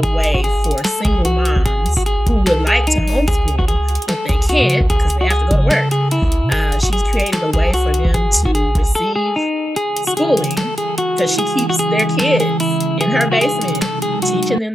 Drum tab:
HH |x-----x-----x-----x-x-x-x-----x-----x-----x-----|x-----x-----x-----x-----x-----x-----x-----o-----|x-----x-----x-----x-x-x-x-----x-----x-----x-----|x-----x-----x-----x-----x-----x-----x-----x-----|
CP |------------------------x-----------------------|------------------------x-----------------------|------------------------x-----------------------|------------------------x-----------------------|
SD |------------------------o-----------------------|------------------------o-----------------------|------------------------o-----------------------|------------------------o-----------------------|
BD |o--------o--------------------o--------------o--|o--------o--------o--------------------o--------|o--------o--------------------o--------------o--|o-----------------o--------------------o--------|

HH |x-----x-----x-----x-x-x-x-----x-----x-----x-----|x-----x-----x-----x-----------------------------|x-----x-----x-----x-x-x-x-----x-----x-----x-----|x-----x-----x-----x-----x-----x-----x-----x-----|
CP |------------------------x-----------------------|------------------------------------------------|------------------------x-----------------------|------------------------x-----------------------|
SD |------------------------o-----------------------|------------------------------------------------|------------------------o-----------------------|------------------------o-----------------------|
BD |o--------o--------------------o--------------o--|o--------o--------o-----------------------------|------------------------------------------------|------------------------------------------------|

HH |x-----x-----x-----x-x-x-x-----x-----x-----x-----|
CP |------------------------x-----------------------|
SD |------------------------o-----------------------|
BD |------------------------------------------------|